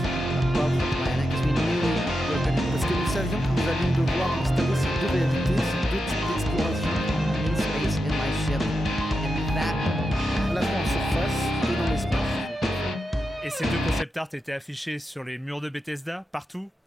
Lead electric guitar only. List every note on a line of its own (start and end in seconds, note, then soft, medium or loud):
0.07 1.04 F4 loud
1.34 1.57 C5 loud
1.58 1.71 D#5 loud
1.71 1.84 C5 loud
1.84 1.95 A#4 medium
1.98 2.10 D#5 loud
2.10 2.21 F5 loud
2.22 2.33 D#5 loud
2.34 2.45 C5 loud
2.45 2.57 F5 loud
2.59 2.82 A#5 loud
2.83 3.07 C6 loud
4.22 4.34 C6 loud
4.34 4.46 A#5 loud
4.47 4.59 F5 loud
4.59 4.71 D#5 loud
4.73 4.84 C5 loud
4.85 5.82 C5 loud
6.23 6.36 C6 loud
6.36 6.47 A#5 loud
6.48 6.60 F5 loud
6.61 6.72 D#5 loud
6.72 6.84 C5 medium
6.86 7.83 C5 loud
9.01 9.13 C6 medium
9.13 9.25 A#5 loud
9.25 9.38 G#5 loud
9.38 9.49 A#5 loud
9.50 9.61 G#5 loud
9.62 10.10 G#5 loud
10.13 10.63 D#5 medium
10.63 11.09 G5 loud
11.12 11.63 G5 loud
11.63 12.14 F5 loud
12.12 12.50 D#5 loud
12.50 12.63 D5 loud
12.64 13.60 D#5 medium